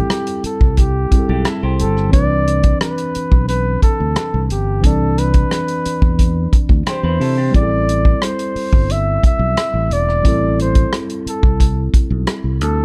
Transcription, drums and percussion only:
0.10 cross-stick loud
0.10 closed hi-hat medium
0.27 closed hi-hat medium
0.44 closed hi-hat medium
0.61 kick medium
0.77 kick medium
0.77 closed hi-hat medium
1.12 kick medium
1.12 closed hi-hat medium
1.45 cross-stick medium
1.45 closed hi-hat medium
1.79 closed hi-hat medium
1.97 cross-stick soft
2.13 kick medium
2.13 closed hi-hat medium
2.48 closed hi-hat medium
2.63 kick medium
2.63 closed hi-hat medium
2.81 cross-stick loud
2.81 closed hi-hat medium
2.98 closed hi-hat soft
3.15 closed hi-hat medium
3.32 kick medium
3.48 closed hi-hat medium
3.82 kick medium
3.82 cross-stick soft
3.82 closed hi-hat medium
4.16 cross-stick loud
4.16 closed hi-hat medium
4.50 closed hi-hat medium
4.84 kick medium
4.84 closed hi-hat medium
5.18 closed hi-hat medium
5.34 kick medium
5.34 closed hi-hat medium
5.51 cross-stick loud
5.51 closed hi-hat medium
5.68 closed hi-hat soft
5.85 closed hi-hat medium
6.02 kick medium
6.19 kick medium
6.19 closed hi-hat medium
6.53 kick medium
6.53 closed hi-hat medium
6.69 kick medium
6.86 cross-stick medium
6.86 closed hi-hat medium
7.21 open hi-hat soft
7.54 kick medium
7.54 closed hi-hat medium
7.89 closed hi-hat medium
8.05 kick medium
8.22 cross-stick medium
8.22 closed hi-hat medium
8.39 closed hi-hat soft
8.56 open hi-hat soft
8.73 kick medium
8.90 closed hi-hat medium
9.23 kick medium
9.23 closed hi-hat medium
9.57 cross-stick loud
9.57 closed hi-hat medium
9.91 closed hi-hat medium
10.09 cross-stick soft
10.25 kick medium
10.25 closed hi-hat medium
10.59 closed hi-hat medium
10.75 kick medium
10.75 closed hi-hat medium
10.93 cross-stick loud
10.93 closed hi-hat medium
11.10 closed hi-hat soft
11.27 closed hi-hat medium
11.43 kick medium
11.60 kick medium
11.60 closed hi-hat medium
11.94 kick medium
11.94 closed hi-hat medium
12.27 cross-stick loud
12.27 closed hi-hat medium
12.61 closed hi-hat medium

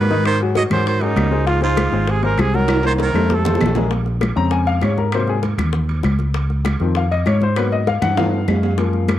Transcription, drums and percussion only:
0.11 high bongo soft
0.11 high conga medium
0.25 high bongo medium
0.25 high conga soft
0.25 high timbale medium
0.25 claves medium
0.41 high bongo soft
0.41 high conga soft
0.55 high bongo medium
0.55 high conga medium
0.55 high timbale medium
0.71 high bongo soft
0.71 high conga medium
0.71 low conga medium
0.71 high timbale medium
0.71 claves medium
0.87 high bongo medium
0.87 high conga soft
1.01 high conga soft
1.01 high timbale medium
1.16 high bongo soft
1.16 low bongo medium
1.16 high conga loud
1.16 high timbale medium
1.16 low timbale medium
1.16 claves medium
1.32 high bongo soft
1.47 high bongo medium
1.47 high conga soft
1.47 high timbale medium
1.62 high bongo soft
1.62 high conga soft
1.77 high bongo medium
1.77 high conga loud
1.77 high timbale medium
1.77 claves medium
1.92 high bongo soft
1.92 high conga soft
2.07 high bongo medium
2.07 high conga soft
2.07 high timbale medium
2.23 high conga soft
2.23 high timbale medium
2.38 high bongo soft
2.38 low bongo medium
2.38 high conga medium
2.38 high timbale medium
2.38 claves medium
2.54 high bongo soft
2.54 high conga medium
2.68 high bongo medium
2.68 high conga soft
2.68 high timbale loud
2.68 claves medium
2.83 high bongo soft
2.83 high conga soft
2.83 high timbale loud
2.98 high bongo medium
2.98 high conga medium
2.98 high timbale medium
3.14 high bongo soft
3.14 high conga medium
3.14 low timbale medium
3.14 claves medium
3.30 high bongo medium
3.30 high conga medium
3.30 low timbale medium
3.45 high bongo medium
3.45 low conga medium
3.45 low timbale loud
3.55 low bongo loud
3.61 low conga loud
3.61 low timbale medium
3.61 claves medium
3.66 low bongo loud
3.75 low bongo loud
3.75 low conga medium
3.75 low timbale loud
3.91 high bongo medium
3.91 high conga soft
3.91 high timbale medium
4.06 high bongo soft
4.06 high conga soft
4.21 high bongo medium
4.21 high conga loud
4.21 high timbale medium
4.21 claves medium
4.36 high bongo soft
4.36 high conga soft
4.51 high bongo medium
4.51 high conga soft
4.51 high timbale medium
4.67 high conga soft
4.67 high timbale medium
4.81 high bongo soft
4.81 low bongo medium
4.81 high conga medium
4.81 high timbale medium
4.81 low timbale medium
4.81 claves medium
4.97 high bongo soft
4.97 high conga medium
5.12 high bongo medium
5.12 high conga soft
5.12 high timbale loud
5.12 claves medium
5.27 high bongo soft
5.27 high conga soft
5.43 high bongo medium
5.43 high conga medium
5.43 high timbale medium
5.58 high bongo soft
5.58 high conga medium
5.58 low conga medium
5.58 high timbale medium
5.58 claves medium
5.73 high bongo medium
5.73 high conga soft
5.73 low conga medium
5.89 high conga soft
5.89 high timbale medium
6.03 high bongo soft
6.03 low bongo medium
6.03 high conga medium
6.03 high timbale medium
6.03 claves medium
6.19 high bongo soft
6.19 high conga medium
6.34 high bongo medium
6.34 high conga soft
6.34 high timbale medium
6.50 high bongo soft
6.50 high conga soft
6.65 high bongo medium
6.65 high conga loud
6.65 high timbale loud
6.65 claves medium
6.80 high bongo soft
6.80 high conga soft
6.95 high bongo medium
6.95 high conga soft
6.95 high timbale medium
7.12 high conga soft
7.12 high timbale medium
7.26 high bongo soft
7.26 low bongo medium
7.26 high conga medium
7.26 high timbale medium
7.26 claves medium
7.41 high bongo soft
7.41 high conga medium
7.56 high bongo medium
7.56 high timbale medium
7.56 claves medium
7.72 high bongo soft
7.72 high conga soft
7.87 high bongo medium
7.87 high conga medium
7.87 high timbale medium
8.02 high bongo soft
8.02 high conga medium
8.02 low conga medium
8.02 high timbale medium
8.02 claves medium
8.17 high bongo medium
8.17 high conga soft
8.17 low conga medium
8.17 high timbale medium
8.34 high conga soft
8.48 high bongo soft
8.48 low bongo medium
8.48 high conga medium
8.48 low timbale medium
8.48 claves medium
8.63 high bongo soft
8.63 low timbale medium
8.78 high bongo medium
8.78 high conga soft
8.78 high timbale medium
8.93 high bongo soft
8.93 high conga soft
9.08 high bongo medium
9.08 high conga loud
9.08 high timbale loud
9.08 claves medium

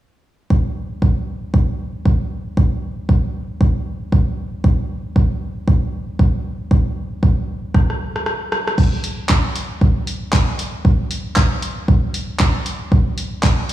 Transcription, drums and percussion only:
0.50 kick loud
1.02 kick loud
1.54 kick loud
2.05 kick loud
2.57 kick loud
3.09 kick loud
3.61 kick loud
4.12 kick loud
4.64 kick loud
5.16 kick loud
5.68 kick loud
6.19 kick loud
6.71 kick loud
7.23 kick loud
7.74 kick loud
7.74 cross-stick medium
7.90 cross-stick medium
8.16 cross-stick medium
8.26 cross-stick medium
8.52 cross-stick medium
8.67 cross-stick medium
8.78 kick loud
8.78 crash medium
9.04 open hi-hat loud
9.29 kick loud
9.29 clap loud
9.55 open hi-hat loud
9.81 kick loud
10.07 open hi-hat loud
10.33 kick loud
10.33 clap loud
10.59 open hi-hat loud
10.85 kick loud
11.11 open hi-hat loud
11.36 kick loud
11.36 clap loud
11.62 open hi-hat loud
11.88 kick loud
12.14 open hi-hat loud
12.40 kick loud
12.40 clap loud
12.66 open hi-hat loud
12.92 kick loud
13.18 open hi-hat loud
13.43 kick loud
13.43 clap loud
13.69 open hi-hat loud

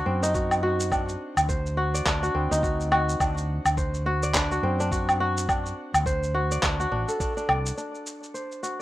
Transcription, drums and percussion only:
0.23 shaker medium
0.34 kick loud
0.34 shaker medium
0.51 low woodblock medium
0.51 shaker soft
0.80 shaker medium
0.92 kick loud
0.92 low woodblock medium
0.92 shaker medium
1.09 shaker soft
1.37 low woodblock medium
1.37 shaker medium
1.49 kick loud
1.49 shaker medium
1.66 shaker soft
1.95 shaker medium
2.06 kick loud
2.06 clap medium
2.06 shaker medium
2.23 shaker soft
2.52 shaker medium
2.63 kick loud
2.63 shaker soft
2.81 shaker soft
2.92 low woodblock medium
3.09 shaker medium
3.20 kick loud
3.20 low woodblock medium
3.20 shaker soft
3.38 shaker soft
3.66 low woodblock medium
3.66 shaker medium
3.77 kick loud
3.77 shaker medium
3.94 shaker soft
4.23 shaker medium
4.34 kick medium
4.34 clap medium
4.34 shaker medium
4.52 shaker soft
4.80 shaker medium
4.92 kick loud
4.92 shaker soft
5.09 low woodblock medium
5.09 shaker soft
5.37 shaker medium
5.49 kick loud
5.49 low woodblock medium
5.49 shaker soft
5.66 shaker soft
5.94 low woodblock medium
5.94 shaker medium
6.06 kick loud
6.06 shaker medium
6.23 shaker soft
6.51 shaker medium
6.63 kick loud
6.63 clap medium
6.63 shaker medium
6.80 shaker soft
7.08 shaker medium
7.20 kick loud
7.20 shaker medium
7.37 shaker soft
7.49 low woodblock medium
7.66 shaker medium
7.78 shaker soft
7.95 shaker soft
8.06 shaker medium
8.23 shaker soft
8.35 shaker soft
8.52 shaker soft
8.64 shaker medium

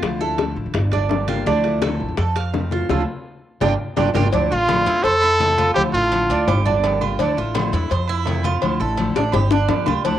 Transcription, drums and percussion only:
0.02 high bongo medium
0.02 high conga soft
0.02 high timbale medium
0.21 high bongo soft
0.21 high conga soft
0.38 high bongo medium
0.38 high conga medium
0.38 high timbale medium
0.38 low timbale medium
0.56 high conga soft
0.74 high bongo medium
0.74 high conga soft
0.74 low conga medium
0.74 high timbale medium
0.92 high bongo soft
0.92 high conga soft
0.92 low conga medium
0.92 high timbale medium
1.09 high bongo soft
1.09 low bongo medium
1.09 high conga soft
1.09 low timbale medium
1.28 high bongo soft
1.28 high conga medium
1.28 high timbale loud
1.46 high bongo medium
1.46 high conga soft
1.64 high bongo soft
1.64 high conga soft
1.64 high timbale medium
1.82 high bongo medium
1.82 high conga loud
1.82 high timbale loud
1.82 low timbale medium
2.00 high conga soft
2.17 high bongo medium
2.17 high conga soft
2.17 high timbale medium
2.36 high bongo soft
2.36 high conga soft
2.36 high timbale medium
2.54 high bongo soft
2.54 low bongo medium
2.54 high conga medium
2.54 low timbale medium
2.71 high bongo soft
2.71 high conga medium
2.89 high bongo medium
2.89 high conga loud
2.89 high timbale medium
3.61 high bongo medium
3.61 high conga loud
3.61 high timbale loud
3.97 high bongo medium
3.97 high conga loud
3.97 high timbale loud
4.15 high bongo medium
4.15 high conga loud
4.15 high timbale loud
4.33 cowbell loud
4.33 high conga soft
4.51 high conga soft
4.69 cowbell medium
4.69 high conga loud
4.69 low timbale medium
4.69 low agogo loud
4.87 cowbell medium
4.87 high conga soft
5.04 cowbell loud
5.04 high conga soft
5.04 low agogo loud
5.22 high conga soft
5.22 low agogo loud
5.40 cowbell medium
5.40 high conga medium
5.40 low timbale medium
5.58 cowbell medium
5.58 high conga medium
5.58 low agogo loud
5.76 cowbell loud
5.76 high conga soft
5.76 low agogo loud
5.95 high conga soft
6.12 cowbell medium
6.12 high conga medium
6.12 low timbale medium
6.12 low agogo medium
6.30 cowbell medium
6.30 high conga soft
6.48 cowbell loud
6.48 high conga soft
6.48 low conga medium
6.48 low agogo loud
6.67 high conga soft
6.67 low conga medium
6.83 cowbell medium
6.83 high conga soft
6.83 low timbale medium
6.83 low agogo loud
7.01 high conga medium
7.01 low agogo loud
7.19 cowbell loud
7.19 high conga soft
7.37 high conga soft
7.55 cowbell medium
7.55 high conga loud
7.55 low timbale medium
7.55 low agogo loud
7.73 cowbell medium
7.73 high conga soft
7.90 cowbell medium
7.90 high conga soft
7.90 low agogo medium
8.07 high conga soft
8.07 low agogo loud
8.26 cowbell medium
8.26 high conga medium
8.26 low timbale medium
8.43 cowbell medium
8.43 high conga medium
8.43 low agogo loud
8.62 cowbell loud
8.62 high conga soft
8.62 low agogo medium
8.81 high conga soft
8.97 cowbell medium
8.97 high conga medium
8.97 low timbale medium
8.97 low agogo medium
9.16 cowbell medium
9.16 high bongo loud
9.16 high conga soft
9.32 cowbell loud
9.32 high bongo medium
9.32 high conga soft
9.32 low conga medium
9.32 low agogo loud
9.51 low bongo loud
9.51 high conga soft
9.68 cowbell medium
9.68 low bongo loud
9.68 low timbale medium
9.68 low agogo medium
9.86 low bongo medium
9.86 high conga medium
9.86 low agogo loud
10.05 cowbell loud
10.05 high conga soft

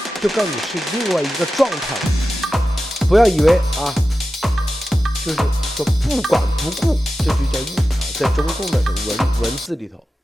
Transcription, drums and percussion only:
0.05 snare medium
0.05 closed hi-hat medium
0.16 kick loud
0.16 snare loud
0.16 closed hi-hat medium
0.22 snare medium
0.29 snare medium
0.34 snare medium
0.39 snare medium
0.39 open hi-hat loud
0.39 high woodblock medium
0.46 snare medium
0.53 snare medium
0.53 closed hi-hat medium
0.58 snare medium
0.63 kick loud
0.63 snare loud
0.63 closed hi-hat medium
0.70 snare medium
0.77 snare medium
0.82 snare medium
0.87 snare loud
0.87 open hi-hat medium
0.94 snare medium
1.00 snare medium
1.00 closed hi-hat medium
1.06 snare medium
1.06 closed hi-hat medium
1.11 kick loud
1.11 snare loud
1.11 closed hi-hat medium
1.18 snare medium
1.24 snare medium
1.29 snare loud
1.35 snare loud
1.35 open hi-hat loud
1.41 snare medium
1.48 snare medium
1.48 closed hi-hat medium
1.53 snare medium
1.58 kick loud
1.58 snare loud
1.58 closed hi-hat medium
1.65 snare medium
1.72 snare medium
1.72 high woodblock medium
1.77 snare loud
1.82 snare loud
1.82 open hi-hat medium
1.89 snare medium
1.96 snare loud
1.96 closed hi-hat medium
2.01 snare loud
2.06 kick loud
2.06 closed hi-hat medium
2.06 crash loud
2.06 tambourine medium
2.20 snare medium
2.20 tambourine soft
2.30 closed hi-hat medium
2.30 open hi-hat loud
2.43 closed hi-hat medium
2.43 tambourine medium
2.43 high woodblock medium
2.53 kick loud
2.53 snare loud
2.53 clap loud
2.53 closed hi-hat medium
2.53 tambourine medium
2.67 tambourine soft
2.77 snare medium
2.77 closed hi-hat medium
2.77 open hi-hat loud
2.91 closed hi-hat soft
2.91 tambourine medium
2.96 closed hi-hat medium
3.01 kick loud
3.01 closed hi-hat medium
3.01 tambourine medium
3.15 tambourine soft
3.25 closed hi-hat medium
3.25 open hi-hat loud
3.39 kick medium
3.39 closed hi-hat medium
3.39 closed hi-hat soft
3.39 tambourine medium
3.48 kick loud
3.48 snare loud
3.48 clap loud
3.48 closed hi-hat medium
3.48 tambourine medium
3.63 tambourine soft
3.72 snare soft
3.72 closed hi-hat medium
3.72 open hi-hat loud
3.86 snare medium
3.86 closed hi-hat medium
3.86 tambourine medium
3.97 kick loud
3.97 closed hi-hat medium
4.10 snare soft
4.10 tambourine soft
4.20 closed hi-hat medium
4.20 open hi-hat loud
4.34 closed hi-hat medium
4.34 tambourine medium
4.44 kick loud
4.44 snare loud
4.44 clap loud
4.44 closed hi-hat medium
4.58 tambourine soft
4.58 high woodblock medium
4.67 closed hi-hat medium
4.67 open hi-hat loud
4.81 closed hi-hat soft
4.81 tambourine medium
4.87 closed hi-hat medium
4.92 kick loud
4.92 closed hi-hat medium
4.92 tambourine medium
5.05 tambourine soft
5.05 high woodblock medium
5.15 closed hi-hat medium
5.15 open hi-hat loud
5.29 snare medium
5.29 closed hi-hat medium
5.29 tambourine medium
5.39 kick loud
5.39 clap loud
5.39 closed hi-hat medium
5.39 tambourine medium
5.52 closed hi-hat medium
5.52 tambourine soft
5.63 snare medium
5.63 open hi-hat loud
5.77 closed hi-hat medium
5.77 tambourine medium
5.87 kick loud
5.87 closed hi-hat medium
5.87 tambourine medium
6.00 snare medium
6.00 tambourine soft
6.10 closed hi-hat medium
6.10 open hi-hat loud
6.24 closed hi-hat medium
6.24 tambourine medium
6.24 high woodblock medium
6.34 kick loud
6.34 snare loud
6.34 clap loud
6.34 closed hi-hat medium
6.34 tambourine medium
6.48 tambourine soft
6.58 snare medium
6.58 closed hi-hat medium
6.58 open hi-hat loud
6.72 closed hi-hat soft
6.72 tambourine medium
6.77 closed hi-hat medium
6.82 kick loud
6.82 closed hi-hat medium
6.82 tambourine medium
6.96 tambourine soft
7.06 closed hi-hat medium
7.06 open hi-hat loud
7.19 kick medium
7.19 closed hi-hat soft
7.19 tambourine medium
7.29 kick loud
7.29 snare loud
7.29 clap loud
7.29 closed hi-hat medium
7.29 tambourine medium
7.44 tambourine soft
7.54 snare loud
7.54 closed hi-hat medium
7.54 open hi-hat loud
7.67 closed hi-hat medium
7.67 tambourine medium
7.77 kick loud
7.77 snare medium
7.77 closed hi-hat medium
7.77 tambourine medium
7.91 snare loud
7.91 closed hi-hat medium
7.91 tambourine soft
8.01 open hi-hat loud
8.15 snare medium
8.15 closed hi-hat soft
8.15 closed hi-hat medium
8.15 tambourine medium
8.24 kick loud
8.24 snare loud
8.24 clap loud
8.24 closed hi-hat medium
8.24 tambourine medium
8.39 tambourine soft
8.39 high woodblock medium
8.48 snare medium
8.48 clap soft
8.48 closed hi-hat medium
8.48 open hi-hat loud
8.62 closed hi-hat soft
8.62 tambourine medium
8.68 closed hi-hat medium
8.73 kick loud
8.73 snare medium
8.73 closed hi-hat medium
8.73 tambourine medium
8.86 tambourine soft
8.86 high woodblock medium
8.96 snare soft
8.96 closed hi-hat medium
8.96 open hi-hat loud
9.09 snare loud
9.09 closed hi-hat soft
9.09 closed hi-hat medium
9.09 tambourine medium
9.20 kick loud
9.20 clap loud
9.20 closed hi-hat medium
9.33 snare soft
9.33 closed hi-hat medium
9.33 tambourine soft
9.43 snare loud
9.43 closed hi-hat medium
9.43 open hi-hat loud
9.58 closed hi-hat medium
9.58 tambourine medium

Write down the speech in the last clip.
就告诉你是另外一个状态了。不要以为啊，就是说不管不顾，这就叫硬啊，在中共的这个文文字里头，